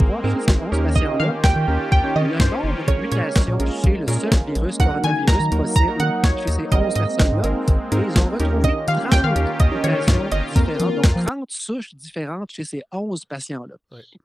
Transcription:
Already playing: G#3 A#3 C4 A#4
0.00 G#1, kick
0.24 G#2 C4 D#4 G#4 A#4
0.48 G#1, kick, snare
0.72 D#2 D#3 A#3 C#4 D#4 F4 G4 A#4
0.96 D#5, kick
1.20 D#3 F5
1.44 D#2 G5, kick, snare
1.56 D#3
1.68 D#2 C#4 D#4 G4 A#4
1.92 D#2 G5, kick
2.04 C#4 D#4 G4 C#5
2.16 D#3 D#5
2.40 G2 C5, kick, snare
2.64 G1
2.88 A#1 G#3 C#4 F4 G#4 A#4 C#5, kick, closed hi-hat
3.12 A#2 C#5, closed hi-hat
3.36 A#1, kick, snare, closed hi-hat
3.48 A#2
3.60 A#1 C#4 F4 G#4 A#4, closed hi-hat
3.84 A#1, kick, closed hi-hat
4.08 A#2 C#4 F4 G#4 A#4, closed hi-hat
4.32 A#1, kick, snare, closed hi-hat
4.55 A#1, closed hi-hat
4.79 D#2 F#3 A#3 D#4 F#4 A#4 F#5, kick, closed hi-hat
5.04 D#3 G#5, closed hi-hat
5.28 D#2 A#5, kick, snare, closed hi-hat
5.40 D#3
5.52 D#2 A#3 D#4 F#4 A#4, closed hi-hat
5.76 D#2 A#5, kick, closed hi-hat
5.88 A#3 D#4 F#4 A#4
6.00 D#3 F#5, closed hi-hat
6.24 D#2 C#5, kick, snare, closed hi-hat
6.47 D#2, closed hi-hat
6.71 G#1 G#3 C4 D#4 G#4 A#4 D#5, kick, closed hi-hat
6.95 G#2 D#5, closed hi-hat
7.19 G#1, kick, snare, closed hi-hat
7.32 G#2
7.44 G#1 C4 D#4 G#4 A#4, closed hi-hat
7.68 G#1, kick, closed hi-hat
7.92 G#2 C4 D#4 G#4 A#4, closed hi-hat
8.16 G#1, kick, snare, closed hi-hat
8.40 D#2 D#3 C#4 D#4 F4 G4 A#4, closed hi-hat
8.64 D#5, kick, closed hi-hat
8.88 D#3 F5, closed hi-hat
9.12 D#2 G5, kick, snare, closed hi-hat
9.24 D#3 F5
9.35 D#2 C#4 D#4 G4 A#4, closed hi-hat
9.60 D#2 D#5, kick, closed hi-hat
9.72 C#4 D#4 G4 A#4
9.84 D#3 C#5, closed hi-hat
10.08 G2, kick, snare, closed hi-hat
10.32 G1 D#5, closed hi-hat
10.56 F2 A#3 C4 F4 A#4, kick, closed hi-hat
10.80 F3, closed hi-hat
11.04 F2, kick, snare, closed hi-hat
11.16 F3

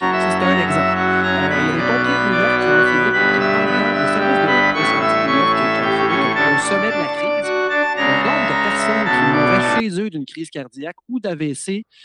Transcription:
Already playing: F#1 F#2 A#5
0.12 E5
0.40 C#4 A#5
0.68 E5
0.96 F#4
1.23 C#4 A#5
1.50 B1 B2 B5
1.78 D5
2.04 B3 B5
2.31 D5
2.58 F#4
2.85 B3 B5
3.13 G1 G2 B5
3.40 E5
3.66 B3 B5
3.94 E5
4.20 G4
4.47 B3 B5
4.74 A1 A2 C#6
5.02 E5
5.27 C#4 C#6
5.55 E5
5.82 G4
6.09 C#4 C#6
6.35 D2 D3 A5
6.62 D5
6.89 D4 A5
7.16 D5
7.43 F#4
7.70 D4 A5
7.97 C#2 C#3 A#5
8.23 E5
8.50 A#5
8.78 E5
9.05 B1 B2 A5
9.33 D5
9.61 A1 A2 A5

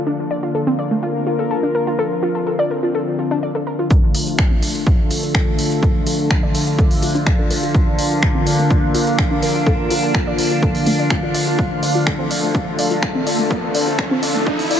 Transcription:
Already playing: D3 D4 F5
0.07 F3 A#3 D4 F4
0.31 D5
0.43 F4
0.55 A4 A#4
0.67 C4
0.79 D5
0.91 A3
1.03 F4
1.27 F4
1.39 A4
1.51 A4
1.63 D4
1.75 A#4
1.87 F4
1.99 C4 A4
2.23 F4
2.35 A4
2.47 A4
2.59 D5
2.71 A#4
2.83 F4
2.95 A4
3.19 F4
3.31 D4
3.43 D5
3.55 A4
3.67 A#4
3.79 F4
3.90 D3 F3 A3 D4 F4, kick, shaker
4.15 D5, open hi-hat, shaker
4.27 F4, shaker
4.39 A4, finger snap, kick, shaker
4.51 C4
4.63 D5, open hi-hat, shaker
4.75 A3, shaker
4.87 F4, kick, shaker
4.91 F5
5.11 F4, open hi-hat, shaker
5.23 A4, shaker
5.35 A4, finger snap, kick, shaker
5.47 D4
5.59 A4, open hi-hat, shaker
5.71 F4, shaker
5.83 A4, kick, shaker
6.07 F4, open hi-hat, shaker
6.19 A4, shaker
6.31 finger snap, kick, shaker
6.43 D5
6.55 A4, open hi-hat, shaker
6.67 F4, shaker
6.79 A4, kick, shaker
6.91 open hi-hat
7.03 F4, open hi-hat, shaker
7.15 D4, shaker
7.27 D5, finger snap, kick, shaker
7.39 A4
7.51 A4, open hi-hat, shaker
7.63 F4, shaker
7.75 A#3 D4, kick, shaker
7.97 A#4 D5, open hi-hat, shaker
8.11 F4, shaker
8.23 A4, finger snap, kick, shaker
8.35 C4
8.47 D5, open hi-hat, shaker
8.59 A3, shaker
8.71 F4, kick, shaker
8.95 F4, open hi-hat, shaker
9.07 A4, shaker
9.19 A4, finger snap, kick, shaker
9.31 D4
9.43 A#4, open hi-hat, shaker
9.55 F4, shaker
9.66 A4, kick, shaker
9.91 F4, open hi-hat, shaker
10.03 A4, shaker
10.15 A4, finger snap, kick, shaker
10.27 D5
10.39 A#4, open hi-hat, shaker
10.51 F4, shaker
10.62 A4, kick, shaker
10.75 open hi-hat
10.86 A3, open hi-hat, shaker
10.99 D5, shaker
11.10 F4, finger snap, kick, shaker
11.23 F4
11.35 D5, open hi-hat, shaker
11.47 F4, shaker
11.59 A3 D4, kick, riser, shaker
11.83 A4 D5, open hi-hat, shaker
11.95 F4, shaker
12.07 A4, finger snap, kick, shaker
12.19 C4
12.31 D5, open hi-hat, shaker
12.43 A3, shaker
12.55 D4, kick, shaker
12.79 D5, open hi-hat, shaker
12.91 F4, shaker
13.03 A4, finger snap, kick, shaker
13.15 C4
13.27 D5, open hi-hat, shaker
13.39 A3, shaker
13.51 D4, kick, shaker
13.75 D5, open hi-hat, shaker
13.87 F4, shaker
13.99 A4, finger snap, kick, shaker
14.11 C4
14.23 D5, open hi-hat, shaker
14.35 A3, shaker
14.47 D4, kick, shaker
14.59 open hi-hat
14.71 D5, open hi-hat, shaker

